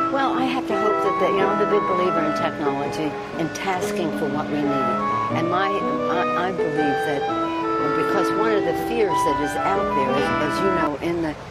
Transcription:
0.00 0.35 E3 medium
0.00 1.36 C#4 medium
0.00 0.18 E4 medium
0.00 0.20 E5 medium
0.19 1.40 E4 medium
0.38 0.84 E3 medium
0.70 1.36 G4 medium
0.70 1.04 E5 medium
0.86 1.16 G2 medium
1.05 1.39 C#5 medium
1.16 1.37 F#2 medium
1.38 1.84 E2 medium
1.38 1.86 E3 medium
1.38 1.87 G#3 medium
1.38 2.16 D4 medium
1.38 2.64 G#4 medium
1.38 1.74 E5 medium
1.72 2.07 C#5 medium
1.87 2.32 E3 medium
1.87 3.81 G#3 medium
2.05 2.19 E5 medium
2.16 3.32 D4 medium
2.16 2.46 E5 medium
2.35 2.81 B2 medium
2.66 3.32 G#4 medium
2.84 3.30 E3 medium
3.33 3.79 E2 medium
3.33 4.11 D4 medium
3.82 4.28 E3 medium
3.82 5.31 G#3 medium
4.12 5.29 D4 medium
4.30 4.77 B2 medium
4.63 5.29 G#4 medium
4.67 5.01 E5 medium
4.81 5.09 G#2 medium
4.99 5.29 C#5 medium
5.10 5.31 A2 medium
5.29 5.76 B2 medium
5.29 6.09 D#4 medium
5.29 5.64 D5 medium
5.62 5.95 C#5 medium
5.80 6.26 F#3 medium
5.80 7.26 B3 medium
5.97 6.12 D5 medium
6.10 7.26 D#4 medium
6.10 6.39 D#5 loud
6.28 6.74 F#2 medium
6.58 7.25 A4 medium
6.78 7.24 F#3 medium
6.78 7.31 G5 loud
7.28 7.73 A2 medium
7.28 8.08 E4 medium
7.28 7.45 E5 medium
7.44 7.63 B4 medium
7.62 8.57 A4 medium
7.78 8.23 E3 medium
7.78 9.24 C#4 medium
8.08 9.27 E4 medium
8.29 8.73 E3 medium
8.59 9.24 G4 medium
8.78 9.22 E3 medium
9.10 9.41 B5 loud
9.27 9.72 E2 medium
9.27 10.05 D4 medium
9.43 9.60 G5 medium
9.59 9.74 E5 loud
9.74 10.20 E3 medium
9.74 10.87 G#3 medium
9.74 9.92 D5 medium
9.90 10.06 B4 loud
10.06 10.17 B3 medium
10.06 10.27 G4 loud
10.17 10.55 D4 soft
10.25 10.70 B2 medium
10.25 10.40 E4 loud
10.41 10.87 E4 loud
10.57 10.87 D4 medium
10.76 10.87 E3 medium

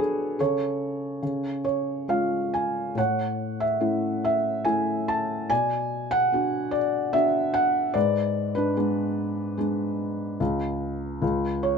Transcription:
0.00 0.35 B2 medium
0.00 0.40 F#3 medium
0.00 0.41 B3 soft
0.00 0.41 D4 medium
0.00 0.40 G#4 medium
0.00 0.39 A4 medium
0.00 0.41 B4 medium
0.00 0.40 C#5 loud
0.39 1.20 C#3 medium
0.39 1.60 A4 medium
0.39 1.63 C#5 medium
1.22 2.92 C#3 medium
1.65 2.05 C#5 medium
2.08 2.93 G#3 soft
2.08 2.94 C#4 soft
2.08 2.94 F4 soft
2.08 2.50 F5 medium
2.54 2.98 G#5 medium
2.95 5.46 A2 medium
2.95 4.21 C#5 medium
2.95 3.63 F#5 medium
3.60 4.20 E5 medium
3.80 4.63 A3 soft
3.80 4.63 C#4 soft
3.80 4.63 E4 soft
4.24 4.68 E5 medium
4.65 5.47 A3 soft
4.65 5.47 C#4 soft
4.65 5.48 E4 soft
4.65 5.09 G#5 medium
5.08 5.52 A5 medium
5.50 7.91 B2 medium
5.50 6.70 D5 medium
5.50 6.15 G#5 loud
6.11 6.75 F#5 loud
6.32 7.11 B3 soft
6.32 7.12 D4 soft
6.32 7.12 F#4 medium
6.71 7.10 D5 medium
7.13 7.92 B3 soft
7.13 7.93 D4 soft
7.13 7.93 F#4 medium
7.13 7.51 E5 loud
7.54 7.96 F#5 loud
7.94 10.36 G#2 medium
7.94 8.53 B4 medium
7.94 8.51 D5 medium
8.55 8.76 D4 medium
8.55 11.78 B4 medium
8.76 9.56 G#3 medium
8.76 9.56 B3 medium
8.76 9.56 D4 medium
9.57 10.37 G#3 medium
9.57 10.38 B3 soft
9.57 10.38 D4 medium
10.40 11.20 C#2 medium
11.22 11.78 C#2 medium
11.63 11.78 C#5 medium

